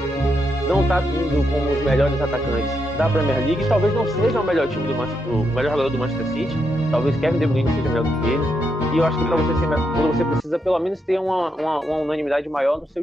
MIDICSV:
0, 0, Header, 1, 13, 480
1, 0, Start_track
1, 0, Tempo, 378072
1, 941, Time_signature, 12, 3, 24, 8
1, 5742, Tempo, 391389
1, 9582, Tempo, 380711
1, 13048, End_track
2, 0, Start_track
2, 0, Title_t, "Flute"
2, 0, Program_c, 0, 73
2, 9583, Note_on_c, 0, 84, 47
2, 12457, Note_on_c, 0, 82, 44
2, 12476, Note_off_c, 0, 84, 0
2, 13048, Note_off_c, 0, 82, 0
2, 13048, End_track
3, 0, Start_track
3, 0, Title_t, "Oboe"
3, 0, Program_c, 1, 68
3, 9595, Note_on_c, 1, 80, 49
3, 9702, Note_off_c, 1, 80, 0
3, 9832, Note_on_c, 1, 78, 45
3, 9939, Note_off_c, 1, 78, 0
3, 10069, Note_on_c, 1, 77, 51
3, 10305, Note_on_c, 1, 75, 52
3, 10324, Note_off_c, 1, 77, 0
3, 10544, Note_on_c, 1, 73, 48
3, 10563, Note_off_c, 1, 75, 0
3, 10796, Note_on_c, 1, 75, 46
3, 10815, Note_off_c, 1, 73, 0
3, 12452, Note_off_c, 1, 75, 0
3, 12459, Note_on_c, 1, 77, 51
3, 12697, Note_off_c, 1, 77, 0
3, 12708, Note_on_c, 1, 77, 46
3, 12948, Note_on_c, 1, 75, 50
3, 12967, Note_off_c, 1, 77, 0
3, 13048, Note_off_c, 1, 75, 0
3, 13048, End_track
4, 0, Start_track
4, 0, Title_t, "Violin section"
4, 0, Program_c, 2, 48
4, 0, Note_on_c, 2, 73, 45
4, 436, Note_off_c, 2, 73, 0
4, 451, Note_on_c, 2, 73, 36
4, 1161, Note_off_c, 2, 73, 0
4, 1196, Note_on_c, 2, 73, 39
4, 1890, Note_off_c, 2, 73, 0
4, 1906, Note_on_c, 2, 73, 38
4, 2601, Note_off_c, 2, 73, 0
4, 2616, Note_on_c, 2, 73, 41
4, 3305, Note_off_c, 2, 73, 0
4, 3320, Note_on_c, 2, 73, 32
4, 3802, Note_off_c, 2, 73, 0
4, 3827, Note_on_c, 2, 72, 35
4, 4054, Note_off_c, 2, 72, 0
4, 4070, Note_on_c, 2, 72, 38
4, 4770, Note_off_c, 2, 72, 0
4, 4791, Note_on_c, 2, 72, 37
4, 5477, Note_off_c, 2, 72, 0
4, 5493, Note_on_c, 2, 72, 36
4, 6200, Note_off_c, 2, 72, 0
4, 6216, Note_on_c, 2, 72, 26
4, 6687, Note_off_c, 2, 72, 0
4, 6934, Note_on_c, 2, 73, 27
4, 7649, Note_off_c, 2, 73, 0
4, 7668, Note_on_c, 2, 73, 31
4, 8374, Note_off_c, 2, 73, 0
4, 8395, Note_on_c, 2, 73, 36
4, 9087, Note_off_c, 2, 73, 0
4, 9102, Note_on_c, 2, 73, 26
4, 9573, Note_off_c, 2, 73, 0
4, 9583, Note_on_c, 2, 70, 50
4, 9809, Note_off_c, 2, 70, 0
4, 9812, Note_on_c, 2, 75, 35
4, 9912, Note_off_c, 2, 75, 0
4, 10073, Note_on_c, 2, 78, 38
4, 10168, Note_off_c, 2, 78, 0
4, 10300, Note_on_c, 2, 70, 55
4, 10526, Note_off_c, 2, 70, 0
4, 10553, Note_on_c, 2, 75, 44
4, 10649, Note_off_c, 2, 75, 0
4, 10793, Note_on_c, 2, 78, 38
4, 10889, Note_off_c, 2, 78, 0
4, 11031, Note_on_c, 2, 70, 53
4, 11254, Note_off_c, 2, 70, 0
4, 11274, Note_on_c, 2, 75, 49
4, 11370, Note_off_c, 2, 75, 0
4, 11512, Note_on_c, 2, 78, 39
4, 11608, Note_off_c, 2, 78, 0
4, 11743, Note_on_c, 2, 70, 58
4, 11969, Note_off_c, 2, 70, 0
4, 11993, Note_on_c, 2, 75, 36
4, 12088, Note_off_c, 2, 75, 0
4, 12234, Note_on_c, 2, 78, 44
4, 12328, Note_off_c, 2, 78, 0
4, 12462, Note_on_c, 2, 65, 58
4, 12686, Note_off_c, 2, 65, 0
4, 12719, Note_on_c, 2, 70, 37
4, 12812, Note_off_c, 2, 70, 0
4, 12942, Note_on_c, 2, 73, 36
4, 13038, Note_off_c, 2, 73, 0
4, 13048, End_track
5, 0, Start_track
5, 0, Title_t, "Violin section"
5, 0, Program_c, 3, 48
5, 0, Note_on_c, 3, 73, 47
5, 206, Note_off_c, 3, 73, 0
5, 215, Note_on_c, 3, 77, 59
5, 1629, Note_off_c, 3, 77, 0
5, 1656, Note_on_c, 3, 73, 56
5, 1898, Note_off_c, 3, 73, 0
5, 1900, Note_on_c, 3, 77, 50
5, 2131, Note_on_c, 3, 75, 47
5, 2139, Note_off_c, 3, 77, 0
5, 2367, Note_on_c, 3, 73, 47
5, 2369, Note_off_c, 3, 75, 0
5, 2465, Note_off_c, 3, 73, 0
5, 2620, Note_on_c, 3, 77, 45
5, 2715, Note_off_c, 3, 77, 0
5, 2850, Note_on_c, 3, 73, 46
5, 3083, Note_on_c, 3, 77, 53
5, 3088, Note_off_c, 3, 73, 0
5, 3799, Note_off_c, 3, 77, 0
5, 3817, Note_on_c, 3, 75, 55
5, 4539, Note_off_c, 3, 75, 0
5, 4545, Note_on_c, 3, 72, 52
5, 4777, Note_off_c, 3, 72, 0
5, 4788, Note_on_c, 3, 73, 43
5, 5023, Note_off_c, 3, 73, 0
5, 5032, Note_on_c, 3, 72, 43
5, 5968, Note_off_c, 3, 72, 0
5, 5985, Note_on_c, 3, 75, 39
5, 6700, Note_off_c, 3, 75, 0
5, 6708, Note_on_c, 3, 73, 44
5, 9181, Note_off_c, 3, 73, 0
5, 9598, Note_on_c, 3, 63, 61
5, 9817, Note_off_c, 3, 63, 0
5, 9833, Note_on_c, 3, 66, 37
5, 9928, Note_off_c, 3, 66, 0
5, 10063, Note_on_c, 3, 70, 37
5, 10160, Note_off_c, 3, 70, 0
5, 10298, Note_on_c, 3, 63, 63
5, 10525, Note_off_c, 3, 63, 0
5, 10546, Note_on_c, 3, 66, 38
5, 10643, Note_off_c, 3, 66, 0
5, 10776, Note_on_c, 3, 70, 44
5, 10876, Note_off_c, 3, 70, 0
5, 11034, Note_on_c, 3, 63, 54
5, 11256, Note_off_c, 3, 63, 0
5, 11271, Note_on_c, 3, 66, 35
5, 11367, Note_off_c, 3, 66, 0
5, 11513, Note_on_c, 3, 70, 43
5, 11608, Note_off_c, 3, 70, 0
5, 11738, Note_on_c, 3, 63, 59
5, 11967, Note_off_c, 3, 63, 0
5, 11992, Note_on_c, 3, 66, 39
5, 12087, Note_off_c, 3, 66, 0
5, 12225, Note_on_c, 3, 70, 45
5, 12321, Note_off_c, 3, 70, 0
5, 12466, Note_on_c, 3, 61, 63
5, 12688, Note_off_c, 3, 61, 0
5, 12699, Note_on_c, 3, 65, 35
5, 12796, Note_off_c, 3, 65, 0
5, 12939, Note_on_c, 3, 70, 38
5, 13036, Note_off_c, 3, 70, 0
5, 13048, End_track
6, 0, Start_track
6, 0, Title_t, "Trumpet"
6, 0, Program_c, 4, 56
6, 9574, Note_on_c, 4, 70, 57
6, 13048, Note_off_c, 4, 70, 0
6, 13048, End_track
7, 0, Start_track
7, 0, Title_t, "French horn section"
7, 0, Program_c, 5, 60
7, 9574, Note_on_c, 5, 58, 52
7, 9584, Note_on_c, 5, 66, 58
7, 12416, Note_off_c, 5, 66, 0
7, 12478, Note_on_c, 5, 65, 61
7, 13048, Note_off_c, 5, 58, 0
7, 13048, Note_off_c, 5, 65, 0
7, 13048, End_track
8, 0, Start_track
8, 0, Title_t, "Harp"
8, 0, Program_c, 6, 46
8, 0, Note_on_c, 6, 49, 41
8, 0, Note_on_c, 6, 56, 35
8, 0, Note_on_c, 6, 65, 36
8, 0, Note_on_c, 6, 68, 39
8, 0, Note_on_c, 6, 73, 39
8, 214, Note_off_c, 6, 68, 0
8, 229, Note_on_c, 6, 68, 39
8, 443, Note_off_c, 6, 73, 0
8, 458, Note_on_c, 6, 73, 39
8, 678, Note_off_c, 6, 68, 0
8, 693, Note_on_c, 6, 68, 38
8, 926, Note_off_c, 6, 49, 0
8, 941, Note_on_c, 6, 49, 48
8, 1164, Note_off_c, 6, 56, 0
8, 1180, Note_on_c, 6, 56, 34
8, 1406, Note_off_c, 6, 65, 0
8, 1421, Note_on_c, 6, 65, 36
8, 1645, Note_off_c, 6, 68, 0
8, 1660, Note_on_c, 6, 68, 38
8, 1889, Note_off_c, 6, 73, 0
8, 1904, Note_on_c, 6, 73, 39
8, 2130, Note_off_c, 6, 68, 0
8, 2145, Note_on_c, 6, 68, 39
8, 2362, Note_off_c, 6, 49, 0
8, 2377, Note_on_c, 6, 49, 38
8, 2603, Note_off_c, 6, 56, 0
8, 2618, Note_on_c, 6, 56, 31
8, 2838, Note_off_c, 6, 65, 0
8, 2853, Note_on_c, 6, 65, 33
8, 3078, Note_off_c, 6, 68, 0
8, 3093, Note_on_c, 6, 68, 35
8, 3328, Note_off_c, 6, 73, 0
8, 3343, Note_on_c, 6, 73, 38
8, 3560, Note_off_c, 6, 68, 0
8, 3575, Note_on_c, 6, 68, 35
8, 3816, Note_on_c, 6, 44, 43
8, 3838, Note_off_c, 6, 65, 0
8, 3839, Note_off_c, 6, 49, 0
8, 3842, Note_off_c, 6, 73, 0
8, 4050, Note_on_c, 6, 51, 32
8, 4293, Note_on_c, 6, 63, 34
8, 4520, Note_off_c, 6, 68, 0
8, 4535, Note_on_c, 6, 68, 36
8, 4777, Note_on_c, 6, 72, 34
8, 5007, Note_off_c, 6, 68, 0
8, 5247, Note_off_c, 6, 44, 0
8, 5262, Note_on_c, 6, 44, 36
8, 5488, Note_off_c, 6, 51, 0
8, 5503, Note_on_c, 6, 51, 30
8, 5721, Note_off_c, 6, 63, 0
8, 5737, Note_on_c, 6, 63, 31
8, 5975, Note_on_c, 6, 68, 30
8, 6196, Note_off_c, 6, 72, 0
8, 6211, Note_on_c, 6, 72, 30
8, 6433, Note_off_c, 6, 68, 0
8, 6448, Note_on_c, 6, 68, 31
8, 6695, Note_on_c, 6, 46, 35
8, 6712, Note_off_c, 6, 68, 0
8, 6713, Note_off_c, 6, 72, 0
8, 6714, Note_off_c, 6, 63, 0
8, 6717, Note_off_c, 6, 56, 0
8, 6718, Note_off_c, 6, 51, 0
8, 6719, Note_off_c, 6, 44, 0
8, 6940, Note_on_c, 6, 53, 25
8, 7177, Note_on_c, 6, 61, 28
8, 7424, Note_on_c, 6, 65, 30
8, 7661, Note_on_c, 6, 70, 29
8, 7888, Note_off_c, 6, 65, 0
8, 7902, Note_on_c, 6, 65, 30
8, 8135, Note_off_c, 6, 46, 0
8, 8150, Note_on_c, 6, 46, 34
8, 8369, Note_off_c, 6, 53, 0
8, 8384, Note_on_c, 6, 53, 27
8, 8610, Note_off_c, 6, 61, 0
8, 8625, Note_on_c, 6, 61, 29
8, 8855, Note_off_c, 6, 65, 0
8, 8869, Note_on_c, 6, 65, 32
8, 9086, Note_off_c, 6, 70, 0
8, 9100, Note_on_c, 6, 70, 30
8, 9337, Note_off_c, 6, 65, 0
8, 9352, Note_on_c, 6, 65, 27
8, 9582, Note_on_c, 6, 51, 53
8, 9602, Note_off_c, 6, 53, 0
8, 9603, Note_off_c, 6, 61, 0
8, 9605, Note_off_c, 6, 46, 0
8, 9607, Note_off_c, 6, 65, 0
8, 9827, Note_on_c, 6, 63, 37
8, 10065, Note_on_c, 6, 58, 42
8, 10300, Note_on_c, 6, 66, 41
8, 10534, Note_off_c, 6, 70, 0
8, 10549, Note_on_c, 6, 70, 39
8, 10771, Note_off_c, 6, 66, 0
8, 10786, Note_on_c, 6, 66, 42
8, 11006, Note_off_c, 6, 51, 0
8, 11021, Note_on_c, 6, 51, 46
8, 11247, Note_off_c, 6, 63, 0
8, 11262, Note_on_c, 6, 63, 39
8, 11490, Note_off_c, 6, 58, 0
8, 11505, Note_on_c, 6, 58, 38
8, 11730, Note_off_c, 6, 66, 0
8, 11745, Note_on_c, 6, 66, 37
8, 11975, Note_off_c, 6, 70, 0
8, 11990, Note_on_c, 6, 70, 40
8, 12218, Note_off_c, 6, 66, 0
8, 12233, Note_on_c, 6, 66, 35
8, 12471, Note_on_c, 6, 46, 52
8, 12481, Note_off_c, 6, 51, 0
8, 12481, Note_off_c, 6, 63, 0
8, 12488, Note_off_c, 6, 66, 0
8, 12704, Note_on_c, 6, 53, 37
8, 12924, Note_off_c, 6, 58, 0
8, 12939, Note_on_c, 6, 58, 41
8, 13048, Note_off_c, 6, 46, 0
8, 13048, Note_off_c, 6, 53, 0
8, 13048, Note_off_c, 6, 58, 0
8, 13048, Note_off_c, 6, 70, 0
8, 13048, End_track
9, 0, Start_track
9, 0, Title_t, "Clarinet"
9, 0, Program_c, 7, 71
9, 8866, Note_on_c, 7, 61, 51
9, 9582, Note_on_c, 7, 63, 67
9, 9601, Note_off_c, 7, 61, 0
9, 10295, Note_off_c, 7, 63, 0
9, 10303, Note_on_c, 7, 68, 82
9, 11027, Note_on_c, 7, 66, 63
9, 11046, Note_off_c, 7, 68, 0
9, 11505, Note_on_c, 7, 65, 68
9, 11524, Note_off_c, 7, 66, 0
9, 11740, Note_off_c, 7, 65, 0
9, 11748, Note_on_c, 7, 63, 61
9, 12235, Note_on_c, 7, 61, 66
9, 12254, Note_off_c, 7, 63, 0
9, 12459, Note_off_c, 7, 61, 0
9, 12467, Note_on_c, 7, 61, 71
9, 13048, Note_off_c, 7, 61, 0
9, 13048, End_track
10, 0, Start_track
10, 0, Title_t, "Viola section"
10, 0, Program_c, 8, 48
10, 0, Note_on_c, 8, 68, 63
10, 942, Note_off_c, 8, 68, 0
10, 943, Note_on_c, 8, 65, 62
10, 1396, Note_off_c, 8, 65, 0
10, 1411, Note_on_c, 8, 65, 60
10, 1509, Note_off_c, 8, 65, 0
10, 1651, Note_on_c, 8, 68, 61
10, 3062, Note_off_c, 8, 68, 0
10, 3082, Note_on_c, 8, 61, 60
10, 3812, Note_on_c, 8, 63, 61
10, 3813, Note_off_c, 8, 61, 0
10, 4522, Note_off_c, 8, 63, 0
10, 4537, Note_on_c, 8, 68, 57
10, 5242, Note_off_c, 8, 68, 0
10, 5252, Note_on_c, 8, 66, 51
10, 5735, Note_on_c, 8, 65, 49
10, 5740, Note_off_c, 8, 66, 0
10, 5976, Note_off_c, 8, 65, 0
10, 5979, Note_on_c, 8, 63, 53
10, 6455, Note_on_c, 8, 60, 48
10, 6457, Note_off_c, 8, 63, 0
10, 6694, Note_on_c, 8, 58, 47
10, 6696, Note_off_c, 8, 60, 0
10, 9295, Note_off_c, 8, 58, 0
10, 9591, Note_on_c, 8, 51, 57
10, 9807, Note_off_c, 8, 51, 0
10, 9822, Note_on_c, 8, 51, 34
10, 9920, Note_off_c, 8, 51, 0
10, 10061, Note_on_c, 8, 51, 41
10, 10159, Note_off_c, 8, 51, 0
10, 10300, Note_on_c, 8, 51, 55
10, 10514, Note_off_c, 8, 51, 0
10, 10529, Note_on_c, 8, 51, 41
10, 10629, Note_off_c, 8, 51, 0
10, 10785, Note_on_c, 8, 51, 39
10, 10883, Note_off_c, 8, 51, 0
10, 11042, Note_on_c, 8, 51, 52
10, 11249, Note_off_c, 8, 51, 0
10, 11265, Note_on_c, 8, 51, 50
10, 11362, Note_off_c, 8, 51, 0
10, 11501, Note_on_c, 8, 51, 45
10, 11599, Note_off_c, 8, 51, 0
10, 11735, Note_on_c, 8, 51, 58
10, 11965, Note_off_c, 8, 51, 0
10, 11981, Note_on_c, 8, 51, 50
10, 12079, Note_off_c, 8, 51, 0
10, 12229, Note_on_c, 8, 51, 45
10, 12324, Note_off_c, 8, 51, 0
10, 12450, Note_on_c, 8, 53, 53
10, 12679, Note_off_c, 8, 53, 0
10, 12699, Note_on_c, 8, 53, 37
10, 12796, Note_off_c, 8, 53, 0
10, 12938, Note_on_c, 8, 53, 39
10, 13035, Note_off_c, 8, 53, 0
10, 13048, End_track
11, 0, Start_track
11, 0, Title_t, "Timpani"
11, 0, Program_c, 10, 47
11, 6693, Note_on_c, 10, 46, 24
11, 6768, Note_off_c, 10, 46, 0
11, 6782, Note_on_c, 10, 46, 23
11, 6864, Note_off_c, 10, 46, 0
11, 7079, Note_on_c, 10, 46, 23
11, 7163, Note_off_c, 10, 46, 0
11, 7178, Note_on_c, 10, 46, 26
11, 7256, Note_off_c, 10, 46, 0
11, 7271, Note_on_c, 10, 46, 27
11, 7349, Note_off_c, 10, 46, 0
11, 7364, Note_on_c, 10, 46, 24
11, 7445, Note_off_c, 10, 46, 0
11, 7460, Note_on_c, 10, 46, 27
11, 7543, Note_off_c, 10, 46, 0
11, 7558, Note_on_c, 10, 46, 26
11, 7642, Note_off_c, 10, 46, 0
11, 7750, Note_on_c, 10, 46, 31
11, 7827, Note_off_c, 10, 46, 0
11, 7841, Note_on_c, 10, 46, 32
11, 7929, Note_off_c, 10, 46, 0
11, 7942, Note_on_c, 10, 46, 30
11, 8020, Note_off_c, 10, 46, 0
11, 8035, Note_on_c, 10, 46, 32
11, 8120, Note_off_c, 10, 46, 0
11, 8135, Note_on_c, 10, 46, 35
11, 8210, Note_off_c, 10, 46, 0
11, 8225, Note_on_c, 10, 46, 37
11, 8300, Note_off_c, 10, 46, 0
11, 8410, Note_on_c, 10, 46, 41
11, 8497, Note_off_c, 10, 46, 0
11, 8512, Note_on_c, 10, 46, 38
11, 8588, Note_off_c, 10, 46, 0
11, 8603, Note_on_c, 10, 46, 43
11, 8674, Note_off_c, 10, 46, 0
11, 8689, Note_on_c, 10, 46, 40
11, 8766, Note_off_c, 10, 46, 0
11, 8781, Note_on_c, 10, 46, 45
11, 8854, Note_off_c, 10, 46, 0
11, 8869, Note_on_c, 10, 46, 51
11, 8956, Note_off_c, 10, 46, 0
11, 8971, Note_on_c, 10, 46, 52
11, 9049, Note_off_c, 10, 46, 0
11, 9064, Note_on_c, 10, 46, 50
11, 9147, Note_off_c, 10, 46, 0
11, 9162, Note_on_c, 10, 46, 55
11, 9242, Note_off_c, 10, 46, 0
11, 9257, Note_on_c, 10, 46, 53
11, 9327, Note_off_c, 10, 46, 0
11, 9342, Note_on_c, 10, 46, 57
11, 9421, Note_off_c, 10, 46, 0
11, 9436, Note_on_c, 10, 46, 65
11, 9528, Note_off_c, 10, 46, 0
11, 13048, End_track
12, 0, Start_track
12, 0, Title_t, "Cello section"
12, 0, Program_c, 11, 48
12, 227, Note_on_c, 11, 49, 53
12, 826, Note_off_c, 11, 49, 0
12, 936, Note_on_c, 11, 49, 60
12, 1541, Note_off_c, 11, 49, 0
12, 1656, Note_on_c, 11, 49, 46
12, 2258, Note_off_c, 11, 49, 0
12, 2377, Note_on_c, 11, 49, 55
12, 2978, Note_off_c, 11, 49, 0
12, 3094, Note_on_c, 11, 49, 49
12, 3701, Note_off_c, 11, 49, 0
12, 3816, Note_on_c, 11, 44, 54
12, 4421, Note_off_c, 11, 44, 0
12, 4549, Note_on_c, 11, 44, 41
12, 5145, Note_off_c, 11, 44, 0
12, 5272, Note_on_c, 11, 44, 49
12, 5872, Note_off_c, 11, 44, 0
12, 5976, Note_on_c, 11, 44, 42
12, 6578, Note_off_c, 11, 44, 0
12, 6697, Note_on_c, 11, 46, 40
12, 7307, Note_off_c, 11, 46, 0
12, 7423, Note_on_c, 11, 46, 39
12, 8097, Note_off_c, 11, 46, 0
12, 8140, Note_on_c, 11, 51, 47
12, 8862, Note_off_c, 11, 51, 0
12, 8865, Note_on_c, 11, 49, 38
12, 9336, Note_on_c, 11, 48, 36
12, 9345, Note_off_c, 11, 49, 0
12, 9579, Note_off_c, 11, 48, 0
12, 9579, Note_on_c, 11, 39, 57
12, 9677, Note_off_c, 11, 39, 0
12, 9818, Note_on_c, 11, 39, 44
12, 9917, Note_off_c, 11, 39, 0
12, 10059, Note_on_c, 11, 39, 40
12, 10156, Note_off_c, 11, 39, 0
12, 10299, Note_on_c, 11, 39, 53
12, 10397, Note_off_c, 11, 39, 0
12, 10540, Note_on_c, 11, 39, 38
12, 10638, Note_off_c, 11, 39, 0
12, 10768, Note_on_c, 11, 39, 38
12, 10869, Note_off_c, 11, 39, 0
12, 11012, Note_on_c, 11, 39, 60
12, 11112, Note_off_c, 11, 39, 0
12, 11253, Note_on_c, 11, 39, 40
12, 11352, Note_off_c, 11, 39, 0
12, 11500, Note_on_c, 11, 39, 41
12, 11598, Note_off_c, 11, 39, 0
12, 11745, Note_on_c, 11, 39, 58
12, 11842, Note_off_c, 11, 39, 0
12, 11981, Note_on_c, 11, 39, 46
12, 12078, Note_off_c, 11, 39, 0
12, 12217, Note_on_c, 11, 39, 41
12, 12315, Note_off_c, 11, 39, 0
12, 12455, Note_on_c, 11, 46, 53
12, 12553, Note_off_c, 11, 46, 0
12, 12685, Note_on_c, 11, 46, 45
12, 12785, Note_off_c, 11, 46, 0
12, 12932, Note_on_c, 11, 46, 43
12, 13031, Note_off_c, 11, 46, 0
12, 13048, End_track
13, 0, Start_track
13, 0, Title_t, "Double bass section"
13, 0, Program_c, 12, 48
13, 228, Note_on_c, 12, 37, 55
13, 826, Note_off_c, 12, 37, 0
13, 941, Note_on_c, 12, 37, 60
13, 1544, Note_off_c, 12, 37, 0
13, 1656, Note_on_c, 12, 37, 49
13, 2258, Note_off_c, 12, 37, 0
13, 2371, Note_on_c, 12, 37, 57
13, 2975, Note_off_c, 12, 37, 0
13, 3090, Note_on_c, 12, 37, 47
13, 3699, Note_off_c, 12, 37, 0
13, 3813, Note_on_c, 12, 32, 57
13, 4420, Note_off_c, 12, 32, 0
13, 4537, Note_on_c, 12, 32, 48
13, 5139, Note_off_c, 12, 32, 0
13, 5266, Note_on_c, 12, 32, 47
13, 5868, Note_off_c, 12, 32, 0
13, 5983, Note_on_c, 12, 32, 41
13, 6581, Note_off_c, 12, 32, 0
13, 6696, Note_on_c, 12, 34, 45
13, 7306, Note_off_c, 12, 34, 0
13, 7435, Note_on_c, 12, 34, 39
13, 8035, Note_off_c, 12, 34, 0
13, 8156, Note_on_c, 12, 34, 42
13, 8754, Note_off_c, 12, 34, 0
13, 8870, Note_on_c, 12, 34, 38
13, 9470, Note_off_c, 12, 34, 0
13, 9594, Note_on_c, 12, 39, 65
13, 9689, Note_off_c, 12, 39, 0
13, 9840, Note_on_c, 12, 39, 40
13, 9934, Note_off_c, 12, 39, 0
13, 10081, Note_on_c, 12, 39, 42
13, 10174, Note_off_c, 12, 39, 0
13, 10319, Note_on_c, 12, 39, 58
13, 10413, Note_off_c, 12, 39, 0
13, 10558, Note_on_c, 12, 39, 38
13, 10652, Note_off_c, 12, 39, 0
13, 10805, Note_on_c, 12, 39, 41
13, 10898, Note_off_c, 12, 39, 0
13, 11035, Note_on_c, 12, 39, 57
13, 11130, Note_off_c, 12, 39, 0
13, 11283, Note_on_c, 12, 39, 43
13, 11376, Note_off_c, 12, 39, 0
13, 11512, Note_on_c, 12, 39, 39
13, 11607, Note_off_c, 12, 39, 0
13, 11755, Note_on_c, 12, 39, 58
13, 11850, Note_off_c, 12, 39, 0
13, 11993, Note_on_c, 12, 39, 43
13, 12088, Note_off_c, 12, 39, 0
13, 12234, Note_on_c, 12, 39, 44
13, 12328, Note_off_c, 12, 39, 0
13, 12474, Note_on_c, 12, 34, 61
13, 12568, Note_off_c, 12, 34, 0
13, 12710, Note_on_c, 12, 34, 38
13, 12804, Note_off_c, 12, 34, 0
13, 12950, Note_on_c, 12, 34, 40
13, 13044, Note_off_c, 12, 34, 0
13, 13048, End_track
0, 0, End_of_file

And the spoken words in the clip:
não está indo como os melhores atacantes da Premier League, talvez não seja o melhor time do, do o melhor jogador do Manchester City, talvez Kevin De Bruyne seja melhor do que ele, e eu acho que para é. você ser quando você precisa pelo menos ter uma, uma, uma, unanimidade maior no seu